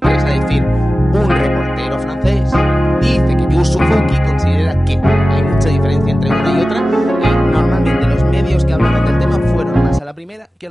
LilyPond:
<<
  \new Staff \with { instrumentName = "Synth keys" } { \time 4/4 \key des \major \tempo 4 = 96 << { r1 | r1 | r2 r16 <a f'>16 <a ges'>16 <c' aes'>16 <des' a'>16 <f' des''>8 r16 | r1 | } \\ { <c' ees' f' aes'>1 | <c' ees' f' aes'>1 | <aes a des' ges' aes'>2 r4. <c' des' f' aes'>8~ | <c' des' f' aes'>2.~ <c' des' f' aes'>8 <c' des' f' aes'>8 | } >> }
  \new Staff \with { instrumentName = "Clean electric guitar" } { \time 4/4 \key des \major <f aes c' aes'>2 <f aes c' aes'>8 <aes c' aes'>4. | <f aes c' aes'>2 <des f aes c' aes'>8 <aes c' aes'>4. | <ges, des ges a des' aes'>2 <ges, des ges a des' aes'>8 <ges a des' aes'>4 <bes, f aes des' aes'>8~ | <bes, f aes des' aes'>8 <aes des' aes'>4. <bes, f aes des' aes'>2 | }
  \new Staff \with { instrumentName = "Fingered electric bass" } { \clef bass \time 4/4 \key des \major des,8. c,16 bes,,8 c,2 c,8 | des,8. c,16 c,8 des,8 ees,8 des,8 f,8 f,,8 | ges,,8. aes,,16 ges,,8 aes,,2 bes,,8 | bes,,8. bes,,16 c,8 des,8 bes,,8 des,8 bes,,16 r16 bes,,16 c,16 | }
>>